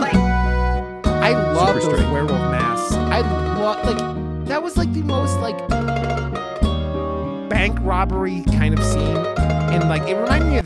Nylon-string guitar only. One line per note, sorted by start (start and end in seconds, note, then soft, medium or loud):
0.00 0.31 F#4 soft
0.00 0.32 B4 soft
0.00 0.32 D#5 medium
0.12 0.72 F#3 medium
0.44 0.73 F#4 soft
0.44 0.74 B4 soft
0.44 0.75 D#5 medium
0.74 0.99 F#4 soft
0.74 0.99 B4 soft
0.74 1.00 D#5 soft
1.05 1.65 D#3 medium
1.37 1.65 D#4 medium
1.37 1.66 F#4 soft
1.66 2.16 D#4 soft
1.66 2.16 F#4 soft
1.97 2.57 A#3 medium
2.28 2.78 F#3 soft
2.28 2.59 D#4 medium
2.28 2.60 A#4 medium
2.60 3.09 D#4 medium
2.60 3.10 A#4 medium
2.90 3.50 A#3 medium
3.23 3.52 D#4 soft
3.23 3.52 F#4 soft
3.23 3.53 A#4 medium
3.53 4.02 D#4 soft
3.53 4.03 F#4 soft
3.53 4.03 A#4 soft
3.83 4.43 A#3 medium
4.15 4.45 D#4 soft
4.15 4.45 F#4 soft
4.15 4.45 A#4 medium
4.46 4.70 D#4 soft
4.46 4.70 F#4 soft
4.46 4.70 A#4 soft
4.77 5.37 A#3 medium
5.08 5.57 C#4 soft
5.08 5.38 F4 soft
5.08 5.38 A#4 soft
5.39 5.88 F4 soft
5.39 5.88 A#4 soft
5.70 6.30 C#3 medium
6.01 6.31 F4 soft
6.01 6.31 F#4 soft
6.01 6.32 A#4 soft
6.32 6.56 F4 soft
6.32 6.56 F#4 soft
6.32 6.56 A#4 medium
6.63 7.22 D#3 medium
6.93 7.22 C#4 soft
6.93 7.23 D#4 soft
6.93 7.23 G4 medium
7.23 7.73 C#4 soft
7.23 7.73 D#4 soft
7.23 7.73 G4 medium
7.54 8.14 A#3 medium
7.84 8.14 C#4 soft
7.84 8.15 D#4 soft
7.84 8.15 G4 medium
8.15 8.40 C#4 medium
8.15 8.40 D#4 soft
8.15 8.40 G4 soft
8.47 9.06 G#3 medium
8.77 9.06 F#4 medium
8.77 9.06 G#4 soft
8.77 9.06 B4 soft
9.07 9.57 F#4 soft
9.07 9.57 G#4 soft
9.07 9.57 B4 soft
9.37 9.97 D#3 medium
9.69 9.98 F#4 soft
9.69 9.98 G#4 soft
9.69 9.99 B4 medium
9.99 10.24 F#4 soft
9.99 10.24 G#4 soft
9.99 10.24 B4 soft
10.30 10.61 C#3 medium